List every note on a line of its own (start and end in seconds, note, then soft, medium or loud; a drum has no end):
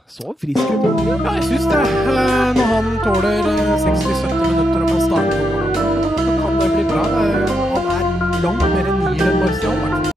0.55 0.86 C4 medium
0.55 snare medium
0.69 high tom medium
0.84 1.16 E4 medium
0.84 mid tom medium
0.98 1.80 C2 medium
0.98 ride medium
1.19 1.27 D#4 medium
1.31 1.73 E4 medium
1.41 hi-hat pedal soft
1.41 ride medium
1.70 2.25 E3 soft
1.70 2.25 A#3 medium
1.70 2.25 D4 medium
1.70 2.16 G4 medium
1.70 ride soft
1.84 2.66 G1 medium
1.84 ride medium
2.17 2.30 F#4 medium
2.28 hi-hat pedal medium
2.28 ride medium
2.32 2.44 G4 medium
2.56 3.02 A4 medium
2.56 snare medium
2.56 ride medium
2.71 3.24 F1 medium
3.03 3.45 F4 medium
3.14 hi-hat pedal soft
3.14 ride medium
3.27 3.41 G1 soft
3.42 3.56 E1 medium
3.42 3.98 D#4 medium
3.42 ride soft
3.57 4.40 C2 medium
3.57 ride medium
3.85 3.99 F3 medium
3.85 3.99 A3 medium
3.85 4.00 D#4 medium
3.85 4.00 G4 medium
3.85 kick medium
4.01 hi-hat pedal medium
4.01 ride medium
4.05 4.32 C4 medium
4.29 4.74 E4 medium
4.29 ride soft
4.44 5.11 C2 medium
4.44 ride medium
4.75 5.18 E4 medium
4.87 hi-hat pedal medium
4.87 ride medium
5.15 5.29 G2 medium
5.15 5.70 E3 medium
5.15 5.71 A#3 medium
5.15 5.71 D4 medium
5.15 5.61 G4 medium
5.15 ride soft
5.30 6.12 G1 medium
5.30 ride medium
5.61 5.75 F#4 medium
5.74 5.99 E3 soft
5.74 5.99 A#3 medium
5.74 6.00 D4 medium
5.74 6.04 E4 medium
5.74 hi-hat pedal medium
5.74 ride medium
6.03 6.17 D#4 medium
6.03 ride soft
6.16 6.70 C2 medium
6.16 6.37 E4 medium
6.16 ride medium
6.38 6.46 D#4 medium
6.48 6.91 E4 medium
6.60 hi-hat pedal soft
6.60 ride medium
6.73 6.87 D2 soft
6.88 7.01 A#1 medium
6.88 7.29 E3 medium
6.88 7.29 A#3 medium
6.88 7.29 D4 medium
6.88 7.05 D#4 medium
6.88 ride soft
7.03 7.70 G1 medium
7.03 7.31 E4 medium
7.03 ride medium
7.32 7.45 E3 medium
7.32 7.45 A#3 medium
7.32 7.45 D4 medium
7.32 7.48 F#4 medium
7.47 7.77 C4 medium
7.47 hi-hat pedal soft
7.47 ride medium
7.74 7.82 G1 soft
7.74 8.15 F4 medium
7.74 ride soft
7.89 8.42 F1 medium
7.89 ride medium
8.21 8.63 F4 medium
8.33 hi-hat pedal medium
8.33 ride medium
8.46 8.60 C2 medium
8.60 8.74 D#2 medium
8.60 8.74 F3 medium
8.60 8.74 A3 medium
8.60 8.74 D#4 medium
8.60 8.75 G4 medium
8.60 9.06 G4 loud
8.60 kick medium
8.60 ride medium
8.75 9.57 C2 medium
9.06 9.13 F#4 medium
9.19 9.44 F3 medium
9.19 9.44 A3 medium
9.19 9.45 D#4 medium
9.19 9.49 G4 medium
9.19 9.45 G4 medium
9.19 hi-hat pedal medium
9.19 ride medium
9.47 9.92 A4 medium
9.47 ride soft
9.61 10.02 F#1 medium
9.61 10.12 D#3 soft
9.61 10.12 A3 medium
9.61 10.12 C4 medium
9.61 ride medium
9.92 10.12 F4 medium
10.04 10.12 G1 medium
10.04 hi-hat pedal medium
10.04 ride medium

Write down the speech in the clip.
Så frisk ut, gjorde han ikke? Ja, jeg syns det. Eh, når han tåler 60-70 eh, minutter og kan starte fotballkamper, så, så kan det bli bra. Det, han er langt mer en nier enn Martial, i hvert fall.